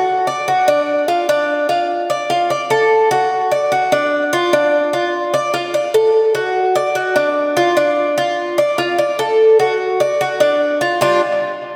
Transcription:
0.00 0.26 F#4 medium
0.27 0.47 D5 medium
0.48 0.67 F#4 medium
0.68 1.07 D4 loud
1.08 1.28 F4 medium
1.29 1.68 D4 loud
1.69 2.08 F4 medium
2.10 2.29 D5 medium
2.30 2.50 F4 medium
2.50 2.70 D5 medium
2.70 3.10 A4 medium
3.11 3.50 F#4 medium
3.52 3.71 D5 medium
3.72 3.91 F#4 medium
3.92 4.31 D4 medium
4.33 4.52 F4 medium
4.53 4.92 D4 medium
4.93 5.33 F4 medium
5.34 5.53 D5 medium
5.54 5.73 F4 medium
5.74 5.94 D5 medium
5.94 6.34 A4 medium
6.35 6.74 F#4 medium
6.75 6.95 D5 medium
6.95 7.15 F#4 medium
7.16 7.55 D4 loud
7.57 7.76 F4 loud
7.77 8.16 D4 loud
8.18 8.57 F4 medium
8.58 8.78 D5 medium
8.78 8.98 F4 medium
8.98 9.18 D5 medium
9.19 9.58 A4 medium
9.59 9.99 F#4 medium
10.00 10.20 D5 medium
10.21 10.40 F#4 medium
10.40 10.80 D4 medium
10.81 11.01 F4 medium
11.01 11.20 G3 loud
11.01 11.20 D4 medium
11.01 11.20 F4 loud

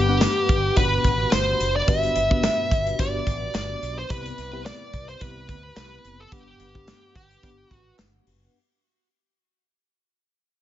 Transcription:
0.00 0.24 G1 loud
0.00 0.45 G2 medium
0.00 0.08 B3 medium
0.00 0.08 D4 medium
0.00 0.09 G4 medium
0.00 0.80 G4 loud
0.00 0.09 B4 medium
0.00 0.09 F#5 medium
0.08 0.70 B3 medium
0.08 0.70 D4 medium
0.08 0.70 G4 medium
0.08 0.70 B4 medium
0.08 0.70 F#5 medium
0.21 snare loud
0.21 clap medium
0.21 closed hi-hat loud
0.21 tambourine medium
0.49 0.69 G1 loud
0.49 kick loud
0.49 closed hi-hat medium
0.76 0.97 G1 loud
0.76 1.77 B2 medium
0.76 1.77 D4 medium
0.76 1.77 F#4 medium
0.76 1.77 G4 medium
0.76 1.33 B4 loud
0.76 1.77 B5 medium
0.76 kick medium
0.76 closed hi-hat medium
1.04 1.25 A1 loud
1.04 kick medium
1.04 closed hi-hat medium
1.32 1.52 G1 loud
1.32 1.76 C5 loud
1.32 snare loud
1.32 clap medium
1.32 closed hi-hat medium
1.32 tambourine medium
1.60 1.80 F#1 medium
1.60 closed hi-hat medium
1.76 1.89 D5 loud
1.87 2.08 G1 loud
1.87 2.67 G2 medium
1.87 2.26 B3 medium
1.87 2.26 D4 medium
1.87 2.26 F#4 medium
1.87 2.26 G4 medium
1.87 2.26 B4 medium
1.87 3.03 E5 loud
1.87 kick loud
1.87 closed hi-hat loud
2.03 closed hi-hat soft
2.16 2.47 G1 loud
2.16 closed hi-hat medium
2.30 2.92 B3 medium
2.30 2.92 D4 medium
2.30 2.92 F#4 medium
2.30 2.92 G4 medium
2.30 2.93 B4 medium
2.30 kick loud
2.43 snare loud
2.43 clap medium
2.43 closed hi-hat loud
2.43 tambourine medium
2.71 2.91 G1 loud
2.71 kick loud
2.71 closed hi-hat medium
2.87 closed hi-hat soft
2.98 3.19 G1 loud
2.98 3.99 B3 medium
2.98 3.99 D4 medium
2.98 3.99 F#4 medium
2.98 3.99 G4 medium
2.98 4.00 B4 medium
2.98 3.54 D5 loud
2.98 kick medium
2.98 closed hi-hat loud
3.27 3.47 A1 loud
3.27 kick medium
3.27 closed hi-hat medium
3.54 3.75 G1 loud
3.54 3.98 D5 loud
3.54 snare loud
3.54 clap medium
3.54 closed hi-hat medium
3.54 tambourine medium
3.82 4.02 B1 medium
3.82 closed hi-hat medium
3.99 4.10 C5 medium
4.09 4.30 C2 loud
4.09 4.89 C3 medium
4.09 4.48 B3 medium
4.09 4.48 C4 medium
4.09 4.48 E4 medium
4.09 4.48 G4 medium
4.09 4.48 B4 medium
4.09 4.66 B4 loud
4.09 kick loud
4.09 closed hi-hat loud
4.26 closed hi-hat soft
4.38 4.69 C2 loud
4.38 closed hi-hat medium
4.52 5.14 B3 medium
4.52 5.14 C4 medium
4.52 5.14 E4 medium
4.52 5.15 G4 medium
4.52 5.15 B4 medium
4.66 5.09 D5 loud
4.66 snare loud
4.66 clap medium
4.66 closed hi-hat loud
4.66 tambourine medium
4.93 5.14 C2 loud
4.93 kick medium
4.93 closed hi-hat medium
5.09 5.21 C5 loud
5.09 closed hi-hat soft
5.20 5.49 C2 loud
5.20 6.21 B3 medium
5.20 6.21 C4 medium
5.20 6.21 E4 medium
5.20 6.22 G4 medium
5.20 5.76 B4 loud
5.20 6.22 B4 medium
5.20 kick loud
5.20 closed hi-hat medium
5.49 5.69 D2 medium
5.49 kick medium
5.49 closed hi-hat medium
5.77 5.97 C2 loud
5.77 6.21 B4 loud
5.77 snare loud
5.77 clap medium
5.77 closed hi-hat medium
5.77 tambourine medium
6.04 6.24 F#1 medium
6.04 closed hi-hat medium
6.20 6.33 A4 medium
6.31 6.52 G1 loud
6.31 7.11 G2 medium
6.31 6.70 B3 medium
6.31 6.70 D4 medium
6.31 6.70 G4 medium
6.31 7.15 G4 medium
6.31 6.71 B4 medium
6.31 6.70 F#5 medium
6.31 kick loud
6.31 closed hi-hat loud
6.60 6.91 G1 loud
6.60 closed hi-hat medium
6.74 7.36 B3 medium
6.74 7.36 D4 medium
6.74 7.37 G4 medium
6.74 7.37 B4 medium
6.74 7.36 F#5 medium
6.74 kick medium
6.88 snare loud
6.88 clap medium
6.88 closed hi-hat loud
6.88 tambourine medium
7.15 7.36 G1 loud
7.15 7.70 G4 medium
7.15 kick loud
7.15 closed hi-hat medium
7.31 closed hi-hat soft
7.43 7.63 G1 loud
7.43 8.43 B3 medium
7.43 8.44 D4 medium
7.43 8.44 G4 medium
7.43 8.44 B4 medium
7.43 8.44 F#5 medium
7.43 kick loud
7.43 closed hi-hat medium
7.70 7.91 A1 loud
7.70 7.95 F#4 medium
7.70 kick medium
7.70 closed hi-hat medium
7.98 8.19 G1 loud
7.98 snare loud
7.98 clap medium
7.98 closed hi-hat medium
7.98 tambourine medium
8.27 8.47 F#1 medium
8.27 open hi-hat medium

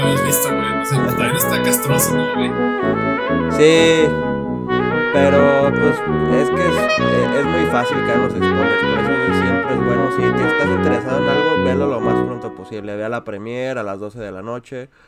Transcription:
0.00 0.28 F#1 loud
0.00 0.10 A3 medium
0.00 0.13 C#4 medium
0.00 0.17 B4 loud
0.16 0.29 C#5 medium
0.26 0.35 A3 medium
0.26 0.36 C#4 medium
0.26 0.51 B4 medium
0.48 0.75 C#2 medium
0.48 0.58 A3 medium
0.48 0.58 C#4 medium
0.48 0.96 A4 medium
0.71 0.81 A3 medium
0.71 0.82 C#4 medium
0.94 1.22 E1 loud
0.94 1.04 G#3 medium
0.94 1.06 B3 medium
0.94 1.07 F#4 loud
1.08 1.32 A4 medium
1.18 1.28 G#3 medium
1.18 1.28 B3 medium
1.31 1.42 B4 medium
1.41 1.68 B1 medium
1.41 1.52 G#3 medium
1.41 1.51 B3 medium
1.41 1.55 C#5 medium
1.54 1.77 B4 loud
1.65 1.75 G#3 medium
1.65 1.75 B3 medium
1.77 1.88 A4 medium
1.88 2.15 E1 loud
1.88 1.98 G#3 medium
1.88 1.97 B3 medium
1.88 2.02 B4 medium
2.00 2.11 C#5 medium
2.10 2.22 G#3 medium
2.10 2.20 B3 medium
2.10 2.36 B4 loud
2.34 2.61 B1 medium
2.34 2.44 G#3 medium
2.34 2.44 B3 medium
2.34 2.43 G#4 medium
2.42 2.50 F#4 medium
2.49 2.81 G#4 medium
2.57 2.69 G#3 medium
2.57 2.67 B3 medium
2.79 3.08 A1 loud
2.79 2.91 A3 medium
2.79 2.92 C#4 medium
2.79 2.95 F#4 medium
2.94 3.20 A4 medium
3.04 3.13 A3 medium
3.04 3.14 C#4 medium
3.18 3.29 B4 medium
3.26 3.54 E2 loud
3.26 3.36 A3 medium
3.26 3.39 C#4 medium
3.26 3.42 C#5 medium
3.40 3.51 B4 medium
3.49 3.59 A3 medium
3.49 3.61 C#4 medium
3.49 3.63 A4 medium
3.67 3.75 C#5 medium
3.73 3.89 E1 loud
3.73 3.83 G#3 medium
3.73 3.85 B3 medium
3.73 4.44 B4 medium
3.97 4.20 D#2 medium
3.97 4.06 G#3 medium
3.97 4.08 B3 medium
4.21 4.43 C#2 medium
4.21 4.30 G#3 medium
4.21 4.31 B3 medium
4.43 4.67 B1 medium
4.43 4.53 G#3 soft
4.43 4.54 B3 medium
4.67 4.94 B1 medium
4.67 4.81 F#4 loud
4.80 4.93 G#4 medium
4.90 4.99 D#3 medium
4.90 5.00 B3 medium
4.90 5.15 A#4 loud
5.13 5.41 F#2 loud
5.13 5.27 B4 medium
5.25 5.40 G#4 loud
5.36 5.45 D#3 medium
5.36 5.45 B3 medium
5.36 5.61 A#4 medium
5.61 5.86 B1 loud
5.61 5.71 G#4 medium
5.72 5.99 A#4 medium
5.81 5.92 D#3 medium
5.81 5.90 B3 medium
5.97 6.11 G#4 medium
6.07 6.32 D#2 loud
6.07 6.57 F#4 medium
6.29 6.38 D#3 medium
6.29 6.38 B3 medium
6.52 6.77 E2 medium
6.52 6.70 C#5 loud
6.69 6.79 B4 loud
6.75 6.84 G#3 medium
6.75 6.86 B3 medium
6.75 6.81 D#5 loud
6.82 6.88 D#5 loud
6.89 6.98 D#5 loud
6.98 7.24 B1 loud
6.98 7.25 C#5 loud
7.21 7.30 G#3 medium
7.21 7.30 B3 medium
7.21 7.37 B4 loud
7.35 7.46 A#4 medium
7.43 7.69 E2 loud
7.43 7.72 G#4 loud
7.66 7.76 G#3 medium
7.66 7.75 B3 medium
7.70 7.81 A#4 medium
7.82 7.95 B4 loud
7.90 8.11 G#1 medium
7.90 8.27 G#4 loud
8.12 8.34 F#1 medium
8.12 8.22 G#3 medium
8.12 8.21 B3 medium
8.36 8.61 F#2 loud
8.41 8.53 F#4 loud
8.52 8.64 G#4 loud
8.57 8.67 A#3 medium
8.57 8.68 C#4 medium
8.63 8.85 A#4 loud
8.81 9.07 C#2 medium
8.81 8.98 B4 loud
8.96 9.08 G#4 loud
9.03 9.12 A#3 medium
9.03 9.15 C#4 medium
9.07 9.32 A#4 loud
9.27 9.53 F#2 loud
9.27 9.43 G#4 loud
9.42 9.66 A#4 medium
9.49 9.59 A#3 medium
9.49 9.60 C#4 medium
9.64 9.80 G#4 medium
9.72 9.98 C2 loud
9.78 10.20 F#4 medium
9.95 10.05 A#3 medium
9.95 10.05 C#4 medium
10.18 10.44 B1 loud
10.18 10.31 F#4 loud
10.32 10.44 G#4 medium
10.41 10.51 B3 medium
10.41 10.50 D#4 medium
10.41 10.68 A#4 loud
10.64 10.89 F#2 loud
10.64 10.78 B4 medium
10.77 11.00 G#4 medium
10.86 10.95 B3 medium
10.86 10.95 D#4 medium
11.10 11.35 B1 medium
11.10 11.75 B4 loud
11.31 11.41 B3 medium
11.31 11.42 D#4 medium
11.56 11.81 F#2 loud
11.79 11.88 B3 medium
11.79 11.88 D#4 medium
11.99 12.23 B1 loud
11.99 12.22 D#4 medium
11.99 12.21 F#4 medium
12.03 12.23 B3 medium

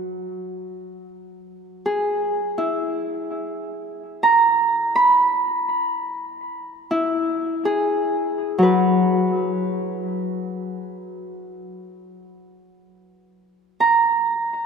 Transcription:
0.00 2.00 F#3 soft
1.86 4.13 G#4 soft
2.58 5.70 E4 soft
4.23 5.63 A#5 medium
4.96 8.08 B5 medium
6.91 9.52 E4 soft
7.65 9.93 G#4 soft
8.58 10.83 F#3 soft
8.63 10.99 B4 soft
13.80 14.65 A#5 medium

